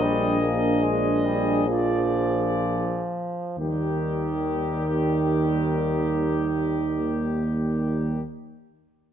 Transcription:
0.00 3.01 A#1 medium
0.00 0.41 G3 medium
0.00 1.67 D4 medium
0.00 3.01 G#4 medium
0.00 1.64 D#5 medium
0.41 0.84 A#3 medium
0.82 1.27 G#3 medium
1.25 1.70 G3 medium
1.68 3.59 F3 medium
1.68 2.63 F4 soft
1.68 3.05 D5 soft
3.58 8.20 D#2 soft
3.58 8.21 D#3 soft
3.58 8.21 G3 soft
3.58 8.20 A#3 soft
3.58 8.21 G4 soft

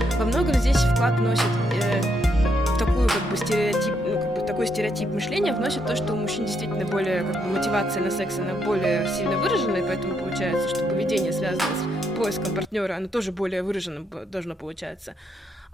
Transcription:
0.00 0.50 A#1 loud
0.00 3.90 C#3 medium
0.00 3.90 F3 medium
0.00 0.50 A#3 medium
0.00 1.18 A#3 medium
0.00 3.90 A#3 medium
0.00 3.90 C#4 medium
0.00 0.50 F4 medium
0.00 0.75 F4 medium
0.00 3.90 F4 medium
0.00 0.54 A#4 medium
0.00 0.33 C#5 medium
0.00 0.83 D#5 medium
0.00 0.28 F5 medium
0.00 cross-stick loud
0.11 0.53 F5 medium
0.11 closed hi-hat medium
0.32 closed hi-hat medium
0.54 0.74 A#1 loud
0.54 3.91 G#3 medium
0.54 3.91 D#4 medium
0.54 1.80 F5 loud
0.54 kick loud
0.54 closed hi-hat medium
0.75 2.20 A#2 loud
0.75 2.03 C#5 medium
0.75 2.42 F5 medium
0.75 kick loud
0.96 2.24 A#4 medium
0.96 closed hi-hat medium
1.18 2.45 F4 medium
1.39 clap loud
1.39 closed hi-hat medium
1.60 2.88 A#3 medium
1.71 cross-stick loud
1.81 2.23 F5 medium
1.81 closed hi-hat medium
1.92 cross-stick loud
2.03 3.81 D#5 medium
2.03 closed hi-hat medium
2.24 2.85 A#1 loud
2.24 3.50 F5 loud
2.24 kick loud
2.24 closed hi-hat medium
2.45 3.73 C#5 medium
2.45 3.79 C#5 medium
2.66 3.94 A#4 medium
2.66 closed hi-hat medium
2.87 3.08 A#1 loud
2.87 3.94 F4 medium
2.87 kick loud
3.09 clap loud
3.09 closed hi-hat medium
3.31 3.94 A#3 medium
3.41 cross-stick loud
3.51 3.94 F5 loud
3.51 closed hi-hat medium
3.73 5.71 C5 medium
3.73 closed hi-hat medium
3.94 7.31 D#3 medium
3.94 10.71 G#3 medium
3.94 7.31 C4 medium
3.94 7.31 F#4 medium
3.94 7.31 G#4 medium
3.94 10.71 C5 medium
3.94 7.31 F#5 medium
3.94 5.20 F#5 loud
4.15 5.43 C5 medium
4.15 5.49 F#5 medium
4.36 5.64 G#4 medium
4.58 5.86 F#4 medium
5.00 6.28 G#3 medium
5.22 5.63 F#5 loud
5.43 7.09 F5 medium
5.64 6.91 F#5 loud
5.85 7.13 C5 medium
5.85 7.64 D#5 medium
6.07 7.35 G#4 medium
6.28 7.34 F#4 medium
6.71 7.35 G#3 medium
6.92 7.34 F#5 medium
7.34 10.72 C#3 medium
7.34 10.72 C#4 medium
7.34 10.72 F4 medium
7.34 10.72 C5 medium
7.34 10.72 F5 medium
7.34 8.61 F5 medium
7.55 8.83 C#4 medium
7.55 9.22 F5 medium
7.77 9.05 C5 medium
7.98 9.26 F4 medium
8.41 9.69 G#3 medium
8.62 9.04 F5 medium
8.84 10.62 D#5 medium
9.05 10.31 F5 loud
9.26 10.54 C#4 medium
9.26 10.59 C#5 medium
9.47 10.75 C5 medium
9.69 10.75 F4 medium
10.11 10.75 C4 medium
10.32 10.75 F5 medium
10.53 12.51 C5 medium
10.75 12.65 D#3 medium
10.75 12.65 G#3 medium
10.75 12.65 C4 medium
10.75 12.65 F#4 medium
10.75 12.65 G#4 medium
10.75 12.65 F#5 medium
10.75 closed hi-hat medium
11.17 closed hi-hat medium
11.60 clap loud
11.60 closed hi-hat medium
12.03 closed hi-hat medium
12.24 closed hi-hat medium
12.45 closed hi-hat medium

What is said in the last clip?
Во многом здесь вклад вносит э, в такую как бы стереотип, ну как бы такой стереотип мышления вносит то, что у мужчин действительно более как бы мотивация на секс она более сильно выраженная, поэтому получается, что поведение связанное с поиском партнера, оно тоже более выраженным должно получаться